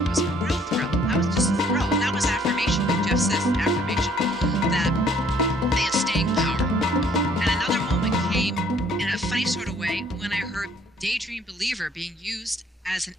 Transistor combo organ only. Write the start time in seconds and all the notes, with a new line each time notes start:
Already playing: F4 A4 D5
1.36 G4 B4
3.10 F4 G4
4.84 E4 A4 C5
6.59 F4 A4 D5